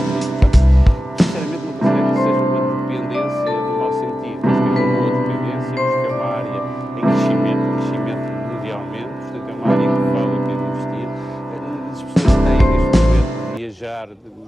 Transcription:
Already playing: upright piano C3 E3 G3 B3 D4
0.21 closed hi-hat
0.42 kick
0.53 sub bass C2, kick, closed hi-hat
0.87 kick
1.18 snare, closed hi-hat
1.81 upright piano C3 E3 G3 A3
1.86 upright piano D4
2.16 vibraphone C5 C6
3.15 vibraphone D5 D6
3.47 vibraphone A4 A5
4.44 upright piano B2 C3 E3 G3
4.49 upright piano D4
4.76 vibraphone B4 B5
5.77 vibraphone C5 C6
6.09 vibraphone D5 D6
7.03 upright piano C3 E3 G3 A3
7.08 upright piano D4
9.65 upright piano C3 E3 G3 B3
9.70 upright piano D4
12.16 snare
12.25 sub bass D1, upright piano C3 E3 G3 A3, kick, closed hi-hat
12.30 upright piano D4
12.59 vibraphone C5 C6, kick
12.93 sub bass A1, snare, closed hi-hat

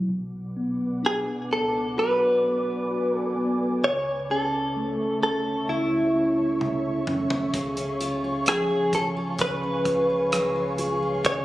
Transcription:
Already playing: tine electric piano B2 F#3 E4
0.09 sub bass B1, tine electric piano B2, ambient pad B4 D5 F#5 D6
0.57 tine electric piano B3
1.03 tine electric piano D4, clean electric guitar G#4
1.50 sub bass C#2, tine electric piano B3, clean electric guitar A4
1.97 sub bass B1, tine electric piano F#4, clean electric guitar B4, ambient pad G#5
2.44 tine electric piano B3
2.91 tine electric piano F#4
3.18 clean electric guitar A4
3.36 tine electric piano B3
3.83 sub bass C#2, tine electric piano C#3, ambient pad A4 C#5 E5 C#6, clean electric guitar C#5
4.30 tine electric piano C#4, clean electric guitar A4
4.76 tine electric piano A3
5.22 sub bass D2, tine electric piano C#4, clean electric guitar A4
5.68 sub bass C#2, tine electric piano C#3, clean electric guitar E4
6.15 tine electric piano C#4
6.61 tine electric piano C#3, high tom
7.07 sub bass B1, tine electric piano C#4, mid tom
7.30 floor tom
7.53 sub bass C#2, steel-string acoustic guitar C#3 G#4, tine electric piano C#3, ambient pad F5 G#5, kick, closed hi-hat
7.77 steel-string acoustic guitar C#4, closed hi-hat
8.01 tine electric piano F4, steel-string acoustic guitar F4, closed hi-hat
8.24 steel-string acoustic guitar G#4
8.46 tine electric piano F3, clean electric guitar G#4, cross-stick, closed hi-hat
8.71 steel-string acoustic guitar F4
8.93 sub bass D2, tine electric piano F4, clean electric guitar A4, kick, closed hi-hat
9.17 steel-string acoustic guitar F4
9.39 sub bass C#2, tine electric piano C#3, steel-string acoustic guitar C#3 G#4, clean electric guitar B4, kick, closed hi-hat
9.63 steel-string acoustic guitar C#4
9.85 tine electric piano F4, steel-string acoustic guitar F4, kick, closed hi-hat
10.10 steel-string acoustic guitar G#4
10.32 tine electric piano C#3, steel-string acoustic guitar G#3, cross-stick, closed hi-hat
10.56 steel-string acoustic guitar F4
10.78 tine electric piano F4, steel-string acoustic guitar G#4, closed hi-hat
11.03 steel-string acoustic guitar F4
11.25 sub bass C#2, tine electric piano C#3, steel-string acoustic guitar C#3 G#4, clean electric guitar C#5, kick, closed hi-hat

